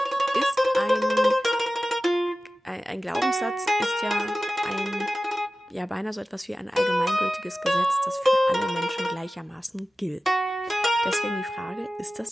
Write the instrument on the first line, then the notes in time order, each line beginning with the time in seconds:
mandolin
0.05 C#5
0.11 C#5
0.20 C#5
0.27 C#5
0.34 C#5
0.42 C#5
0.57 C5
0.65 C5
0.75 C5
0.80 C5
0.89 C5
0.95 C5
1.02 C5
1.10 C5
1.17 C5
1.24 C5
1.30 C5
1.45 A#4
1.53 A#4
1.60 A#4
1.66 A#4
1.76 A#4
1.83 A#4
1.91 A#4
2.04 F4
3.15 G#4
3.22 F#4
3.67 G#4
3.82 A#4
4.11 G#4
4.20 G#4
4.28 G#4
4.35 G#4
4.42 G#4
4.49 G#4
4.57 G#4
4.63 G#4
4.71 G#4
4.78 G#4
4.86 G#4
4.93 G#4
5.00 G#4
5.07 G#4
5.15 G#4
5.24 G#4
5.31 G#4
5.37 G#4
6.76 B4
7.07 D#5
7.66 C#5
8.26 C5
8.54 A#4
8.61 A#4
8.68 A#4
8.76 A#4
8.82 A#4
8.89 A#4
8.98 A#4
9.05 A#4
10.26 F#4
10.70 G#4
10.84 A#4
11.13 G#4